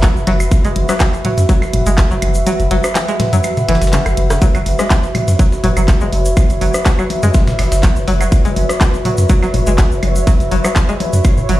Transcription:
Already playing: F#4 B4 E5
0.03 F#3, kick, snare, clap, closed hi-hat, high tom, shaker
0.16 F#1, shaker
0.27 F#1 F#3, snare, closed hi-hat, high tom
0.40 E1, closed hi-hat, high woodblock, shaker
0.51 kick, closed hi-hat, high tom, shaker
0.65 F#1 G#3, closed hi-hat, shaker
0.76 F#1, closed hi-hat, high tom
0.89 F#3, cross-stick, snare, closed hi-hat, shaker
0.99 kick, snare, clap, closed hi-hat, high tom, high woodblock, shaker
1.13 closed hi-hat, shaker
1.25 F#3, closed hi-hat, mid tom, high tom
1.38 F#2, snare, closed hi-hat, shaker
1.49 F#3, kick, closed hi-hat, high tom, shaker
1.62 snare, high woodblock, shaker
1.73 F#1, closed hi-hat, mid tom, high tom
1.86 F#1 G#3, closed hi-hat, shaker
1.98 kick, snare, clap, closed hi-hat, high tom, shaker
2.11 F#1 F#3, shaker
2.22 F#1, closed hi-hat, high tom, high woodblock
2.34 E1, closed hi-hat, shaker
2.47 F#3, closed hi-hat, high tom, shaker
2.60 F#1, closed hi-hat, shaker
2.71 F#1 F#3, closed hi-hat, high tom
2.84 cross-stick, closed hi-hat, high woodblock, shaker
2.95 snare, clap, closed hi-hat, high tom, shaker
3.08 G#3, closed hi-hat, shaker
3.20 snare, closed hi-hat, mid tom, high tom
3.33 F#2 F#3, closed hi-hat, shaker
3.43 closed hi-hat, high tom, high woodblock, shaker
3.57 snare, closed hi-hat, mid tom, shaker
3.68 F#1 E3, snare, closed hi-hat, high tom
3.75 snare, closed hi-hat
3.82 F#1, snare, closed hi-hat, shaker
3.87 snare, closed hi-hat
3.93 C#3, snare, clap, closed hi-hat, high tom, shaker
4.06 F#1, cross-stick, closed hi-hat, high woodblock, shaker
4.17 F#1, closed hi-hat, high tom
4.30 E1 C#3, cross-stick, snare, closed hi-hat, shaker
4.42 F#3 C#5, kick, closed hi-hat, high tom, shaker
4.55 F#1 F#3, closed hi-hat, high woodblock, shaker
4.66 F#1, closed hi-hat, open hi-hat, high tom
4.79 G#3, cross-stick, snare, closed hi-hat, shaker
4.90 kick, snare, clap, closed hi-hat, high tom, shaker
5.03 closed hi-hat, shaker
5.15 closed hi-hat, mid tom, open hi-hat, high tom, high woodblock
5.28 F#2, snare, closed hi-hat, shaker
5.39 F#3, kick, closed hi-hat, high tom, shaker
5.52 snare, shaker
5.64 F#1 F#3, closed hi-hat, mid tom, open hi-hat, high tom
5.77 F#1 F#3, closed hi-hat, high woodblock, shaker
5.88 kick, snare, clap, closed hi-hat, high tom, shaker
6.01 F#1 G#3, shaker
6.12 F#1, closed hi-hat, open hi-hat, high tom
6.25 E1, closed hi-hat, shaker
6.37 kick, closed hi-hat, high tom, high woodblock, shaker
6.50 F#1, closed hi-hat, shaker
6.61 F#1 F#3, closed hi-hat, open hi-hat, high tom
6.74 cross-stick, closed hi-hat, shaker
6.86 F#3, kick, snare, clap, closed hi-hat, high tom, shaker
6.99 F#3, high woodblock, shaker
7.10 closed hi-hat, open hi-hat, high tom
7.23 F#2 G#3, snare, closed hi-hat, shaker
7.34 kick, snare, closed hi-hat, high tom, shaker
7.47 snare, closed hi-hat, mid tom, shaker
7.59 F#1, snare, closed hi-hat, open hi-hat, high tom, high woodblock
7.72 F#1, snare, closed hi-hat, shaker
7.83 F#3, kick, snare, clap, closed hi-hat, high tom, shaker
7.96 F#1, shaker
8.08 F#1 F#3, snare, closed hi-hat, open hi-hat, high tom
8.21 E1 F#3, closed hi-hat, high woodblock, shaker
8.32 kick, closed hi-hat, high tom, shaker
8.45 F#1 G#3, closed hi-hat, shaker
8.56 F#1, closed hi-hat, open hi-hat, high tom
8.69 cross-stick, snare, closed hi-hat, shaker
8.81 kick, snare, clap, closed hi-hat, high tom, high woodblock, shaker
8.94 closed hi-hat, shaker
9.05 F#3, closed hi-hat, mid tom, open hi-hat, high tom
9.17 F#2, snare, closed hi-hat, shaker
9.29 F#3, kick, closed hi-hat, high tom, shaker
9.43 F#3, snare, high woodblock, shaker
9.54 F#1, closed hi-hat, mid tom, open hi-hat, high tom
9.67 F#1 G#3, closed hi-hat, shaker
9.78 kick, snare, clap, closed hi-hat, high tom, shaker
9.91 F#1, shaker
10.03 F#1, closed hi-hat, open hi-hat, high tom, high woodblock
10.16 E1, closed hi-hat, shaker
10.27 F#3, kick, closed hi-hat, high tom, shaker
10.40 F#1, closed hi-hat, shaker
10.51 F#1 F#3, closed hi-hat, open hi-hat, high tom
10.64 F#3, cross-stick, closed hi-hat, high woodblock, shaker
10.76 kick, snare, clap, closed hi-hat, high tom, shaker
10.89 G#3, closed hi-hat, shaker
11.00 closed hi-hat, open hi-hat, high tom
11.13 F#2, snare, closed hi-hat, shaker
11.24 kick, closed hi-hat, high tom, high woodblock, shaker
11.37 mid tom, shaker
11.49 F#1 F#3, closed hi-hat, open hi-hat, high tom

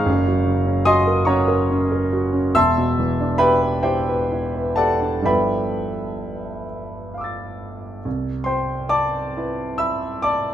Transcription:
Already playing: F5 A#5 C#6 F6
0.05 F#1 F#2
0.27 F#3
0.45 C#3
0.66 C#4
0.85 F#4 D#5 G#5 C6 D#6
1.07 A#4
1.25 C#4 C#5 F#5 A#5 C#6
1.48 A#4
1.70 C#4
1.92 A#4
2.13 F#4
2.33 C#4
2.55 E1 E2 E5 A5 C6 E6
2.78 B2
2.99 E3
3.20 D4
3.38 G4 B4 E5 G5 B5
3.62 B4
3.83 E4 G4 C5 E5 G5
4.09 B4
4.32 E4
4.56 B4
4.76 G4 A4 D5 F#5 A5
5.01 D4
5.22 G1 G2 F3 D4 E4 B4 E5 G5 B5
5.26 A4
7.14 F5 D6
7.21 E6 A6
8.05 C2
8.44 C5 G5 C6
8.89 D5 A5 D6
9.37 E4 B4
9.78 E5 B5 E6
10.22 D5 A5 D6

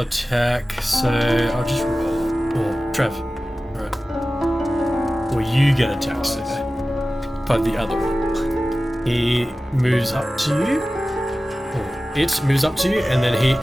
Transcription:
0.57 G#2
0.93 C4
1.06 D4
1.28 E4
1.34 C#3
1.51 D4
1.79 A3
2.12 C#3
2.88 C#2
3.66 G#2
4.09 D4
4.14 C#4
4.41 C#3 E4
4.60 D4
4.79 C#4
4.93 C4
5.21 C#3
5.82 C#4
5.91 C#4
5.99 C#2 C#4
6.10 C#4
6.20 C#4
6.30 C#4
6.40 C#4
6.48 C#4
6.58 C#4
6.68 C#4
6.77 G#2 C#4
6.88 C#4
6.97 C#4
7.53 C#3 E4
7.90 G4
8.03 A4
8.22 G#4
8.31 C#3
8.56 A4
9.09 C#2
9.87 G#2
9.92 C#5
10.13 C5
10.50 C#5
10.61 A4
10.66 C#3
10.81 G#4
10.95 G4
11.16 A4
11.43 C#3
12.19 C#2
12.79 C#5
12.96 G#2 D5
13.15 E5
13.34 C#5
13.49 E5

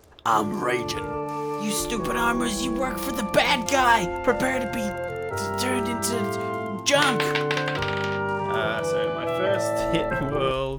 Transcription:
0.30 D3 F4 D5 A5
0.53 A3
0.73 A4
0.95 D4 A#4
1.15 A3 A4
1.36 D4
1.57 A4
1.77 D4 F4
1.97 E2 E3 F#4 C#5 G5
2.20 G3
2.40 E4
2.62 E3
2.83 F2 F3 D5 A5
3.05 A3
3.25 D4
3.45 F3
3.65 F2 F4 F5
3.86 A3
4.06 F4
4.27 C3 D5
4.48 A3 C5
4.68 C3
4.89 F4
5.09 C3 A4
5.29 G2 G3 A#4 E5 A#5
5.50 A#3
5.71 E4 G4
5.91 G3
6.11 A2 A3 F5 C6
6.32 C4
6.53 F4
6.74 A3
6.94 D3 A4 F#5 C6
7.15 C4
7.36 F#4
7.56 A3 C5
7.76 G2 G3 A#4 D5 A#5
7.98 A#3
8.19 D4
8.40 D3 G4
8.61 E2 E3 B4 G#5
8.83 D4
9.04 E4
9.25 B2 E5
9.46 A2 D5 E5 A5
9.67 C4
9.89 E4
10.10 E3 C5
10.31 A#2 G4 D5 G5

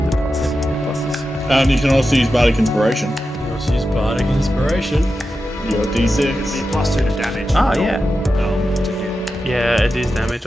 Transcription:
Already playing: E3 D4 F#4 G#4 E5
0.11 D2 D3 D4 E4 F#4 C#5 E5, kick, closed hi-hat
0.63 closed hi-hat
1.14 finger snap, closed hi-hat
1.65 A1, kick, closed hi-hat
1.77 closed hi-hat
1.90 A1, closed hi-hat
2.03 closed hi-hat
2.15 closed hi-hat
2.41 kick
2.65 D3 D4 F#4 C#5 F#5, closed hi-hat
2.92 finger snap
3.17 finger snap, closed hi-hat
3.67 G1 G3 D4 A4 B4 E5, kick, closed hi-hat
4.19 G1, closed hi-hat
4.69 closed hi-hat
4.95 kick
5.20 finger snap, closed hi-hat
5.71 A1 G3 D4 A4 B4 C#5, closed hi-hat
5.84 closed hi-hat
5.97 A1, closed hi-hat
6.09 closed hi-hat
6.22 closed hi-hat
6.72 G1 G3 D4 A4 B4 D#5, closed hi-hat
6.81 E5
6.98 finger snap, kick
7.24 F#1, finger snap, closed hi-hat
7.49 F#1, kick
7.74 G3 D4 A4 B4 E5, closed hi-hat
8.01 F1
8.24 F#1 F#3 A3 B3 D4 F#4 A4 C#5 D5, kick, closed hi-hat
8.76 closed hi-hat
9.27 finger snap, closed hi-hat
9.78 E1, kick, closed hi-hat
9.91 closed hi-hat
10.03 E1, closed hi-hat
10.16 closed hi-hat
10.29 closed hi-hat

